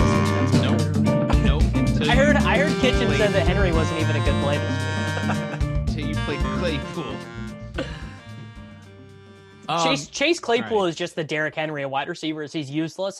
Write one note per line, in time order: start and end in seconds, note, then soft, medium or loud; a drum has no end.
0.00 0.76 D#2 loud
0.00 0.11 G2 medium
0.00 0.20 C3 loud
0.00 0.20 F3 medium
0.00 0.20 A#3 medium
0.00 0.21 D4 loud
0.00 0.16 D#4 medium
0.00 0.16 F4 medium
0.00 0.16 A#4 medium
0.00 0.16 D5 medium
0.13 1.04 G2 medium
0.13 0.36 D#3 medium
0.13 closed hi-hat soft
0.13 high conga medium
0.24 0.42 D#4 medium
0.24 0.42 F4 medium
0.24 0.42 A#4 medium
0.24 0.43 D5 medium
0.24 closed hi-hat medium
0.41 0.63 C3 medium
0.52 0.79 C3 medium
0.52 0.79 F3 medium
0.52 0.79 A#3 medium
0.52 0.80 D4 medium
0.52 snare medium
0.52 closed hi-hat medium
0.52 low conga medium
0.66 0.82 F4 soft
0.66 0.82 A#4 medium
0.66 0.81 D5 medium
0.66 high conga medium
0.79 0.92 D#3 medium
0.79 closed hi-hat medium
0.94 1.17 D3 medium
0.94 closed hi-hat soft
0.94 high conga medium
1.04 1.32 C3 medium
1.04 1.32 F3 medium
1.04 1.33 A#3 medium
1.04 1.33 D4 medium
1.04 1.22 D#4 medium
1.04 1.22 A#4 medium
1.04 1.23 D5 medium
1.04 closed hi-hat soft
1.04 low conga medium
1.22 muted clean electric guitar stroke medium
1.31 1.45 A#1 medium
1.31 1.55 D3 medium
1.31 1.49 C4 medium
1.31 1.49 F4 medium
1.31 1.50 A4 medium
1.31 1.50 D5 medium
1.31 kick medium
1.31 closed hi-hat medium
1.48 1.58 D2 medium
1.48 kick medium
1.60 1.82 A#1 medium
1.60 kick medium
1.60 snare soft
1.60 closed hi-hat soft
1.60 high conga medium
1.74 2.01 C3 medium
1.74 1.97 C3 medium
1.74 2.01 F3 medium
1.74 2.01 A#3 medium
1.74 2.02 D4 medium
1.74 1.89 F4 soft
1.74 1.89 A4 medium
1.74 1.89 D5 medium
1.74 closed hi-hat soft
1.84 1.98 A#1 medium
1.84 closed hi-hat medium
1.84 high conga medium
2.01 2.23 D3 medium
2.01 snare medium
2.12 2.25 F2 medium
2.12 2.29 C4 medium
2.12 2.30 A4 medium
2.12 2.30 D5 medium
2.12 kick medium
2.12 closed hi-hat soft
2.12 high conga medium
2.12 low conga medium
2.27 2.50 D2 medium
2.27 2.60 C3 medium
2.27 2.38 C3 medium
2.27 2.61 F3 medium
2.27 2.61 A#3 medium
2.27 2.61 D4 medium
2.27 closed hi-hat soft
2.27 high conga medium
2.39 3.44 G3 medium
2.39 2.56 C4 medium
2.39 2.56 F4 medium
2.39 2.56 A4 medium
2.39 2.57 D5 medium
2.39 muted clean electric guitar stroke medium
2.39 closed hi-hat medium
2.39 low conga medium
2.55 2.77 F3 medium
2.55 closed hi-hat soft
2.67 snare medium
2.67 closed hi-hat soft
2.67 low conga medium
2.80 3.04 F2 medium
2.80 3.03 C3 medium
2.80 2.96 F4 soft
2.80 2.96 A4 soft
2.80 2.95 D5 soft
2.80 snare soft
2.80 high conga medium
2.93 3.20 C3 medium
2.93 3.20 F3 medium
2.93 3.20 A#3 medium
2.93 3.21 D4 medium
2.93 kick medium
2.93 closed hi-hat medium
3.08 3.18 A#1 medium
3.08 high conga medium
3.19 3.37 C4 medium
3.19 3.37 F4 medium
3.19 3.37 A4 medium
3.19 open hi-hat medium
3.19 low conga medium
3.34 3.44 G2 medium
3.34 low conga loud
3.46 3.59 C2 medium
3.46 3.69 F3 medium
3.46 3.73 G3 medium
3.46 3.63 D#4 medium
3.46 3.63 F4 medium
3.46 3.64 A#4 medium
3.46 3.64 D5 medium
3.46 kick medium
3.46 closed hi-hat medium
3.61 3.71 C3 medium
3.61 kick medium
3.73 3.85 G2 medium
3.73 3.95 D#3 medium
3.73 4.04 F3 medium
3.73 kick medium
3.73 closed hi-hat soft
3.73 high conga medium
3.87 4.03 F4 soft
3.87 4.03 A#4 soft
3.87 4.02 D5 medium
3.87 muted fingered electric bass stroke soft
3.87 closed hi-hat soft
3.99 4.23 A2 medium
3.99 4.19 D#3 medium
3.99 closed hi-hat medium
4.18 4.54 F3 medium
4.26 4.39 G2 medium
4.26 4.43 D#4 medium
4.26 4.43 F4 medium
4.26 4.44 A#4 medium
4.26 4.44 D5 medium
4.26 kick medium
4.26 closed hi-hat medium
4.26 high conga medium
4.26 low conga medium
4.41 5.33 G2 medium
4.41 4.64 D#3 medium
4.41 closed hi-hat soft
4.53 5.58 D#3 medium
4.53 4.70 D#4 medium
4.53 4.71 F4 medium
4.53 4.70 A#4 medium
4.53 4.71 D5 medium
4.53 closed hi-hat medium
4.69 4.91 C3 medium
4.80 closed hi-hat medium
4.94 5.10 F4 soft
4.94 5.09 D5 soft
4.94 muted clean electric guitar stroke soft
4.94 high conga medium
5.07 5.19 D#3 medium
5.07 closed hi-hat medium
5.22 5.44 D3 medium
5.22 closed hi-hat soft
5.22 high conga medium
5.33 5.50 F4 medium
5.33 5.51 A#4 medium
5.33 5.51 D5 medium
5.33 closed hi-hat medium
5.33 low conga medium
5.50 5.59 D3 medium
5.60 5.73 A#1 medium
5.60 5.83 D3 medium
5.60 5.77 C4 medium
5.60 5.77 F4 medium
5.60 5.78 A4 medium
5.60 5.78 D5 medium
5.60 kick medium
5.60 closed hi-hat medium
5.75 5.85 D2 medium
5.75 kick medium
5.87 6.10 A#1 medium
5.87 kick medium
5.87 closed hi-hat soft
5.87 high conga medium
6.01 6.25 C3 medium
6.01 6.17 F4 soft
6.01 6.17 A4 soft
6.01 6.16 D5 soft
6.01 closed hi-hat soft
6.01 high conga medium
6.13 6.27 A#1 medium
6.13 6.33 A#3 medium
6.13 closed hi-hat medium
6.29 6.51 D3 medium
6.29 6.41 F3 medium
6.29 muted fingered electric bass stroke soft
6.40 6.53 F2 medium
6.40 6.56 C3 medium
6.40 6.58 F4 medium
6.40 6.58 A4 medium
6.40 6.58 D5 medium
6.40 muted clean electric guitar stroke soft
6.40 kick medium
6.40 closed hi-hat soft
6.40 high conga medium
6.40 low conga medium
6.54 6.78 D2 medium
6.54 6.66 C3 medium
6.54 6.70 F3 medium
6.54 closed hi-hat soft
6.54 high conga medium
6.67 6.80 D3 medium
6.67 6.82 A#3 medium
6.67 6.84 C4 medium
6.67 6.85 F4 medium
6.67 6.85 A4 medium
6.67 6.85 D5 medium
6.67 closed hi-hat medium
6.82 7.05 F3 medium
6.82 6.96 F3 medium
6.82 closed hi-hat soft
6.94 7.14 C3 medium
6.94 closed hi-hat soft
6.94 low conga medium
7.08 7.32 F2 medium
7.08 7.31 C3 medium
7.08 7.24 F4 soft
7.08 7.24 A4 soft
7.08 7.23 D5 soft
7.08 high conga medium
7.12 7.25 F3 medium
7.20 7.48 A#2 medium
7.20 closed hi-hat medium
7.35 7.46 A#1 medium
7.35 high conga medium
7.47 7.65 C4 soft
7.47 7.65 F4 medium
7.47 7.65 A4 medium
7.47 7.66 D5 medium
7.47 closed hi-hat soft
7.47 low conga medium
7.61 7.72 A#1 medium
7.74 7.87 C2 medium
7.74 7.98 F3 medium
7.74 7.94 A#3 medium
7.74 7.92 D#4 medium
7.74 7.92 F4 medium
7.74 7.92 A#4 soft
7.74 7.92 D5 medium
7.74 kick medium
7.74 closed hi-hat medium
7.90 8.00 C3 medium
7.90 8.21 C4 medium
7.90 kick medium
8.01 8.14 G2 medium
8.01 8.24 D#3 medium
8.01 kick medium
8.01 closed hi-hat soft
8.01 high conga medium
8.15 8.32 F4 soft
8.15 8.32 A#4 soft
8.15 8.32 D5 soft
8.15 muted fingered electric bass stroke soft
8.15 closed hi-hat soft
8.19 8.82 A#3 medium
8.26 8.50 A2 medium
8.26 closed hi-hat medium
8.30 high conga medium
8.55 8.68 G2 medium
8.55 8.73 D#4 medium
8.55 8.73 F4 medium
8.55 8.73 A#4 medium
8.55 8.73 D5 medium
8.55 kick medium
8.55 closed hi-hat soft
8.55 high conga medium
8.55 low conga medium
8.68 9.61 G2 medium
8.68 8.93 D#3 medium
8.68 closed hi-hat soft
8.82 10.41 G3 loud
8.82 9.00 D#4 medium
8.82 9.00 F4 medium
8.82 9.00 A#4 medium
8.82 9.00 D5 medium
8.82 closed hi-hat medium
8.98 9.20 C3 medium
9.09 closed hi-hat medium
9.25 9.40 F4 soft
9.25 9.40 A#4 soft
9.25 9.39 D5 soft
9.25 high conga medium
9.36 9.49 D#3 medium
9.36 closed hi-hat medium
9.50 9.74 D3 medium
9.50 closed hi-hat soft
9.50 high conga medium
9.63 9.80 D#4 medium
9.63 9.80 F4 medium
9.63 9.80 A#4 medium
9.63 9.81 D5 medium
9.63 closed hi-hat soft
9.63 low conga medium
9.79 9.88 D#3 medium
9.89 10.02 A#1 medium
9.89 10.13 D3 medium
9.89 10.07 F4 medium
9.89 10.07 A4 medium
9.89 10.07 D5 medium
9.89 muted clean electric guitar stroke medium
9.89 kick medium
9.89 closed hi-hat medium
10.05 10.15 D2 medium
10.05 kick medium
10.16 10.40 A#1 medium
10.16 kick medium
10.16 closed hi-hat soft
10.16 high conga medium
10.32 10.47 F4 soft
10.32 10.47 A4 soft
10.32 10.46 D5 medium
10.32 closed hi-hat soft
10.32 high conga medium
10.42 10.55 A#1 medium
10.42 closed hi-hat medium
10.59 10.81 D3 medium
10.59 muted fingered electric bass stroke soft
10.70 10.83 F2 medium
10.70 10.88 C4 medium
10.70 10.88 F4 medium
10.70 10.88 A4 medium
10.70 10.88 D5 medium
10.70 kick medium
10.70 closed hi-hat soft
10.70 high conga medium
10.70 low conga medium
10.85 11.08 D2 medium
10.85 10.96 C3 medium
10.85 closed hi-hat soft
10.85 high conga medium
10.97 11.10 D3 medium
10.97 11.14 C4 medium
10.97 11.15 F4 medium
10.97 11.15 A4 medium
10.97 11.15 D5 medium
10.97 closed hi-hat medium
10.97 low conga medium
11.12 11.36 F3 medium
11.12 closed hi-hat soft
11.23 closed hi-hat soft
11.39 11.63 F2 medium
11.39 11.63 C3 medium
11.39 11.55 F4 soft
11.39 11.54 A4 soft
11.39 11.54 D5 soft
11.39 high conga medium
11.50 kick medium
11.50 closed hi-hat medium
11.67 11.77 A#1 medium
11.67 high conga medium
11.78 11.95 C4 medium
11.78 11.96 A4 medium
11.78 11.96 D5 medium
11.78 closed hi-hat soft
11.78 low conga medium
11.93 12.03 A#1 medium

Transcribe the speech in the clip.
this week. That's what Nope. I heard earlier. nope. Until I heard I heard Kitchen played- said that Henry wasn't even a good play this week. until you played Claypool. Um, Chase Chase Claypool all right. is just the Derrick Henry of wide receivers. He's useless